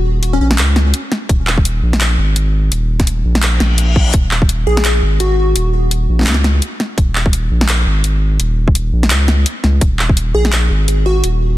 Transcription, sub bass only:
0.00 0.40 D#1 loud
0.41 0.60 A#1 loud
0.58 0.93 C#2 medium
1.29 1.82 D#1 loud
1.83 2.17 A#1 loud
2.18 2.71 G#1 loud
2.71 3.24 D#1 loud
3.25 3.59 A#1 medium
3.61 4.13 A#1 loud
4.14 4.66 D#1 loud
4.67 5.01 A#1 loud
5.02 5.55 G#1 loud
5.56 6.08 D#1 loud
6.09 6.29 A#1 loud
6.27 6.61 C#2 medium
6.98 7.50 D#1 loud
7.51 7.85 A#1 loud
7.86 8.39 G#1 loud
8.40 8.92 D#1 loud
8.93 9.12 A#1 loud
9.10 9.45 C#2 medium
9.64 9.80 C#2 medium
9.81 10.34 D#1 loud
10.35 10.69 A#1 loud
10.70 11.23 G#1 loud
11.24 11.57 D#1 loud

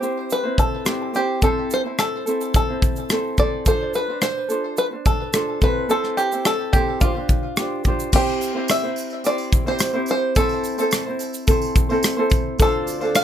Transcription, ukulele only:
0.00 0.44 C4 soft
0.00 0.44 E4 medium
0.00 0.43 G4 soft
0.00 0.42 C5 soft
0.43 0.86 C4 soft
0.43 0.87 E4 medium
0.43 0.86 C5 medium
0.85 1.14 C4 medium
0.85 1.15 E4 medium
0.85 1.12 G4 medium
0.85 1.15 C5 medium
1.14 1.42 C4 medium
1.14 1.42 E4 soft
1.14 1.42 G4 medium
1.14 1.42 C5 medium
1.42 1.85 C4 medium
1.42 1.85 E4 medium
1.42 1.83 A4 medium
1.42 1.83 C5 medium
1.84 2.26 C4 soft
1.84 2.27 E4 soft
1.84 2.25 C5 soft
2.26 2.69 C4 medium
2.26 2.69 E4 medium
2.26 2.68 A4 medium
2.26 2.67 C5 soft
2.68 3.11 C4 soft
2.68 3.11 E4 soft
2.68 3.10 C5 soft
3.11 3.39 C4 soft
3.11 3.39 E4 medium
3.11 3.38 A4 medium
3.11 3.40 C5 medium
3.39 3.67 C4 medium
3.39 3.68 E4 medium
3.39 3.65 A4 medium
3.39 3.66 C5 medium
3.67 4.09 D4 medium
3.67 4.09 F4 medium
3.67 4.08 A4 medium
3.67 4.07 C5 medium
4.08 4.49 D4 soft
4.08 4.50 C5 soft
4.48 4.92 D4 soft
4.48 4.92 F4 medium
4.48 4.91 A4 medium
4.48 4.90 C5 medium
4.91 5.33 D4 soft
4.91 5.33 C5 medium
5.33 5.62 D4 medium
5.33 5.63 F4 medium
5.33 5.60 A4 soft
5.33 5.63 C5 medium
5.61 5.89 C4 medium
5.61 5.89 E4 medium
5.61 5.88 A4 medium
5.61 5.90 C5 medium
5.89 6.32 C4 medium
5.89 6.32 E4 medium
5.89 6.31 A4 medium
5.89 6.30 C5 medium
6.31 6.74 C4 soft
6.31 6.74 E4 soft
6.31 6.73 C5 soft
6.74 7.02 C4 medium
6.74 7.03 E4 medium
6.74 7.02 A4 soft
6.74 7.01 C5 medium
7.01 7.16 D4 medium
7.01 7.15 F4 medium
7.01 7.14 G4 medium
7.01 7.13 C5 medium
7.15 7.57 D4 soft
7.15 7.57 C5 medium
7.57 7.85 D4 medium
7.57 7.86 F4 medium
7.57 7.84 G4 medium
7.57 7.87 C5 medium
7.85 8.13 D4 medium
7.85 8.14 F4 medium
7.85 8.12 G4 medium
7.85 8.14 C5 medium
8.13 8.55 C4 medium
8.13 8.54 E4 medium
8.13 8.55 G4 medium
8.13 8.54 C5 medium
8.55 8.84 C4 medium
8.55 8.83 E4 medium
8.55 8.84 G4 soft
8.55 8.82 C5 medium
8.83 9.24 C4 soft
8.83 9.25 E4 soft
8.83 9.25 C5 medium
9.24 9.66 C4 medium
9.24 9.66 E4 medium
9.24 9.66 G4 medium
9.24 9.65 C5 medium
9.66 9.94 C4 medium
9.66 9.94 E4 medium
9.66 9.94 G4 medium
9.66 9.92 C5 medium
9.94 10.36 C4 medium
9.94 10.37 E4 medium
9.94 10.37 G4 medium
9.94 10.36 C5 medium
10.36 10.79 C4 medium
10.36 10.78 E4 medium
10.36 10.78 A4 medium
10.36 10.77 C5 medium
10.78 11.07 C4 medium
10.78 11.07 E4 medium
10.78 11.05 A4 medium
10.78 11.04 C5 medium
11.06 11.48 C4 soft
11.06 11.49 E4 medium
11.06 11.47 C5 medium
11.47 11.90 C4 medium
11.47 11.89 E4 medium
11.47 11.89 A4 medium
11.47 11.88 C5 medium
11.89 12.18 C4 medium
11.89 12.17 E4 medium
11.89 12.18 A4 medium
11.89 12.16 C5 medium
12.17 12.60 C4 medium
12.17 12.60 E4 medium
12.17 12.58 A4 medium
12.17 12.59 C5 medium
12.59 13.01 D4 medium
12.59 13.00 F4 medium
12.59 13.01 A4 medium
12.59 12.99 C5 medium
13.01 13.23 D4 medium
13.01 13.23 F4 medium
13.01 13.23 A4 medium
13.01 13.23 C5 medium

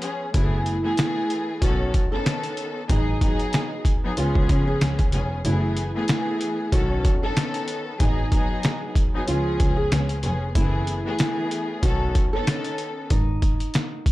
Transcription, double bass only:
0.34 0.76 F#1 loud
1.62 1.88 B1 loud
2.90 3.31 G#1 loud
4.17 4.32 C#2 loud
4.35 4.49 C#2 medium
4.50 4.76 C#3 loud
4.81 5.07 C#2 loud
5.13 5.39 F1 medium
5.45 5.86 F#1 loud
6.72 6.99 B1 loud
8.00 8.42 G#1 loud
9.28 9.54 C#2 medium
9.60 9.86 C#2 medium
9.92 10.18 C#2 medium
10.24 10.50 F1 medium
10.56 10.97 F#1 loud
11.83 12.10 B1 loud
13.11 13.52 G#1 loud

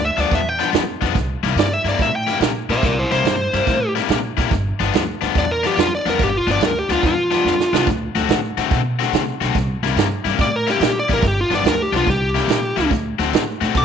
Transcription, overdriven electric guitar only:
0.17 0.40 G2 medium
0.17 0.40 F3 medium
0.17 0.40 B3 medium
0.17 0.39 D4 medium
0.59 0.82 G2 medium
0.59 0.82 F3 medium
0.59 0.81 B3 medium
0.59 0.81 D4 medium
1.01 1.15 G2 medium
1.01 1.15 F3 medium
1.01 1.15 B3 medium
1.01 1.15 D4 medium
1.43 1.66 C3 medium
1.43 1.66 G3 medium
1.43 1.65 A#3 medium
1.43 1.65 E4 medium
1.85 2.08 C3 medium
1.85 2.08 G3 medium
1.85 2.07 A#3 medium
1.85 2.07 E4 medium
2.27 2.50 C3 medium
2.27 2.50 G3 medium
2.27 2.49 A#3 medium
2.27 2.49 E4 medium
2.69 2.92 C3 medium
2.69 2.92 G3 medium
2.69 2.92 A#3 medium
2.69 2.91 E4 medium
3.11 3.34 C3 medium
3.11 3.34 G3 medium
3.11 3.34 A#3 medium
3.11 3.33 E4 medium
3.54 3.76 C3 medium
3.54 3.76 G3 medium
3.54 3.76 A#3 medium
3.54 3.76 E4 medium
3.95 4.18 C3 medium
3.95 4.18 G3 medium
3.95 4.18 A#3 medium
3.95 4.18 E4 medium
4.37 4.51 C3 medium
4.37 4.51 G3 medium
4.37 4.51 A#3 medium
4.37 4.51 E4 medium
4.80 5.02 G2 medium
4.80 5.02 F3 medium
4.80 5.02 B3 medium
4.80 5.02 D4 medium
5.21 5.44 G2 medium
5.21 5.44 F3 medium
5.21 5.44 B3 medium
5.21 5.43 D4 medium
5.64 5.86 G2 medium
5.64 5.86 F3 medium
5.64 5.86 B3 medium
5.64 5.86 D4 loud
6.06 6.28 G2 medium
6.06 6.28 F3 medium
6.06 6.28 B3 medium
6.06 6.28 D4 medium
6.47 6.70 G2 medium
6.47 6.70 F3 medium
6.47 6.70 B3 medium
6.47 6.70 D4 loud
6.90 7.12 G2 medium
6.90 7.12 F3 medium
6.90 7.12 B3 medium
6.90 7.12 D4 medium
7.31 7.54 G2 medium
7.31 7.54 F3 medium
7.31 7.54 B3 medium
7.31 7.53 D4 medium
7.73 7.87 G2 medium
7.73 7.87 F3 medium
7.73 7.87 B3 medium
7.73 7.87 D4 medium
8.15 8.38 D3 medium
8.15 8.38 A3 medium
8.15 8.38 C4 medium
8.15 8.38 F#4 medium
8.57 8.80 D3 medium
8.57 8.80 A3 medium
8.57 8.80 C4 medium
8.57 8.80 F#4 medium
8.99 9.22 D3 medium
8.99 9.22 A3 medium
8.99 9.22 C4 medium
8.99 9.21 F#4 medium
9.41 9.55 D3 medium
9.41 9.55 A3 medium
9.41 9.55 C4 medium
9.41 9.55 F#4 medium
9.83 10.06 C3 medium
9.83 10.06 G3 medium
9.83 10.06 A#3 medium
9.83 10.05 E4 medium
10.24 10.48 C3 medium
10.24 10.48 G3 medium
10.24 10.47 A#3 medium
10.24 10.47 E4 medium
10.67 10.90 C3 medium
10.67 10.90 G3 medium
10.67 10.90 A#3 medium
10.67 10.89 E4 medium
11.09 11.23 C3 medium
11.09 11.23 G3 medium
11.09 11.23 A#3 medium
11.09 11.23 E4 medium
11.50 11.74 G2 medium
11.50 11.73 F3 medium
11.50 11.73 B3 medium
11.50 11.73 D4 medium
11.93 12.07 G2 medium
11.93 12.07 F3 medium
11.93 12.07 B3 medium
11.93 12.07 D4 medium
12.35 12.58 C3 medium
12.35 12.58 G3 medium
12.35 12.57 A#3 medium
12.35 12.57 E4 medium
12.76 12.91 C3 medium
12.76 12.91 G3 medium
12.76 12.91 A#3 medium
12.76 12.90 E4 medium
13.19 13.42 D3 medium
13.19 13.41 A3 medium
13.19 13.41 C4 medium
13.19 13.41 F#4 medium
13.61 13.84 D3 medium
13.61 13.83 A3 medium
13.61 13.83 C4 medium
13.61 13.83 F#4 medium

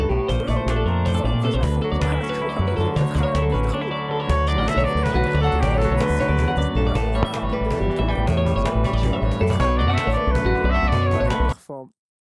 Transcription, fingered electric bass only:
0.10 0.18 B1 medium
0.29 0.38 A#1 medium
0.48 0.57 A#1 medium
0.66 0.83 A#1 medium
0.85 1.18 F2 medium
1.24 1.32 A1 medium
1.34 1.50 A#2 medium
1.54 1.62 A#1 medium
1.63 1.79 D2 medium
1.92 2.00 D2 medium
2.02 2.18 D2 medium
2.59 2.75 F#2 medium
2.78 2.86 F#2 medium
2.96 3.04 D3 medium
3.15 3.23 D2 medium
3.35 3.51 D2 medium
3.54 3.70 A1 medium
4.29 4.57 D2 medium
4.57 4.66 A1 medium
4.76 4.85 B1 medium
4.95 5.03 D2 medium
5.15 5.23 B1 medium
5.34 5.50 D2 medium
5.53 5.61 D2 medium
5.63 5.87 A1 medium
5.90 5.99 B1 medium
6.10 6.18 D2 medium
6.29 6.45 D2 medium
6.57 6.65 D2 medium
6.75 6.92 A#1 medium
6.95 7.23 A1 medium
7.23 7.31 E2 medium
7.42 7.50 G1 medium
7.61 7.69 A1 medium
7.80 7.88 G1 medium
7.99 8.15 A1 medium
8.17 8.26 A1 medium
8.28 8.52 E2 medium
8.56 8.64 G1 medium
8.75 8.83 A1 medium
8.93 9.09 A1 medium
9.22 9.30 A1 medium
9.41 9.57 F#2 medium
9.60 9.88 B1 medium
9.88 9.96 F#2 medium
10.07 10.15 A1 medium
10.27 10.35 B1 medium
10.44 10.53 A1 medium
10.64 10.80 B1 medium
10.83 10.91 B1 medium
10.92 11.16 F#2 medium
11.21 11.29 A1 medium
11.39 11.48 B1 medium

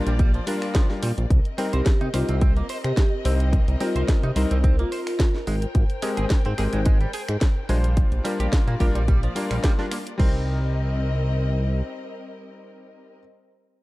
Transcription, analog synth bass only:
0.07 0.40 A#1 loud
1.03 1.12 A#2 medium
1.18 1.26 A#1 loud
1.30 1.40 C2 loud
1.73 1.82 C2 medium
2.01 2.09 C3 medium
2.14 2.23 C2 medium
2.29 2.62 C2 loud
2.85 2.93 C3 medium
3.25 3.59 C2 loud
3.68 3.76 C2 loud
3.95 4.04 C2 medium
4.23 4.31 C3 medium
4.36 4.45 C2 medium
4.51 4.84 C2 loud
5.47 5.66 G#1 medium
5.75 5.84 G#1 loud
6.18 6.26 G#1 medium
6.46 6.54 G#2 medium
6.58 6.68 G#1 medium
6.73 7.06 G#1 loud
7.29 7.37 G#2 medium
7.69 8.03 A#1 loud
8.12 8.20 A#1 loud
8.40 8.48 A#1 medium
8.67 8.76 A#2 medium
8.80 8.90 A#1 medium
8.95 9.28 A#1 loud
9.51 9.59 A#1 loud
10.19 11.82 C2 medium

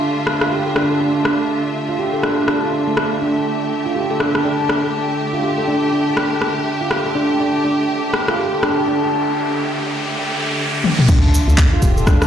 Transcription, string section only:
0.00 11.05 D3 medium
0.00 11.05 A3 medium
0.00 3.21 F4 medium
0.00 11.05 E5 medium
3.22 11.08 G4 medium
11.09 12.27 D3 medium
11.09 12.27 A3 medium
11.09 12.27 F4 medium
11.09 12.27 E5 medium

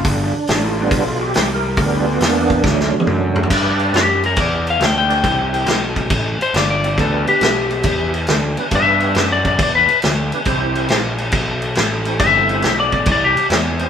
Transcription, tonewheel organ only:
0.09 0.63 D4 medium
0.63 0.68 E4 medium
0.67 1.21 F4 loud
0.81 1.04 G3 medium
0.81 1.04 B3 medium
0.81 1.04 D4 medium
1.20 1.23 F#4 medium
1.25 1.51 G4 medium
1.54 1.94 A#4 medium
1.79 2.06 G3 medium
1.79 2.62 B3 soft
1.79 2.06 D4 medium
1.95 1.99 E4 medium
1.99 2.24 F4 medium
2.27 2.64 A#3 medium
2.27 2.67 D4 medium
2.67 3.48 F#3 medium
2.67 3.49 A3 medium
2.67 3.49 D4 medium
3.51 4.06 D4 medium
3.51 4.07 G4 medium
3.51 4.07 B4 medium
3.51 4.07 D5 medium
5.09 5.18 D4 medium
5.09 5.18 G4 medium
5.09 5.18 B4 medium
5.09 5.18 D5 medium
5.23 5.79 C4 medium
5.23 5.79 E4 medium
5.23 5.79 G4 medium
5.23 5.79 C5 medium
6.83 6.92 C4 medium
6.83 6.93 E4 medium
6.83 6.92 G4 medium
6.83 6.93 D5 medium
6.97 7.53 B3 medium
6.97 7.53 D4 medium
6.97 7.53 G4 medium
6.97 7.53 B4 medium
8.58 8.66 B3 loud
8.58 8.66 D4 medium
8.58 8.67 G4 medium
8.58 8.67 B4 loud
8.73 9.28 B3 medium
8.73 9.28 D4 medium
8.73 9.28 G4 medium
8.73 9.29 B4 medium
10.33 10.41 B3 medium
10.33 10.41 D4 medium
10.33 10.41 G4 medium
10.33 10.41 B4 medium
10.46 11.01 C4 medium
10.46 11.02 E4 medium
10.46 11.02 G4 medium
10.46 11.02 C5 loud
12.06 12.14 C4 medium
12.06 12.15 E4 medium
12.06 12.15 G4 medium
12.06 12.16 C5 loud
12.18 12.75 C4 medium
12.18 12.76 E4 medium
12.18 12.75 G4 medium
12.18 12.75 C5 medium
13.79 13.88 C4 medium
13.79 13.88 E4 medium
13.79 13.89 G4 medium
13.79 13.89 C5 loud

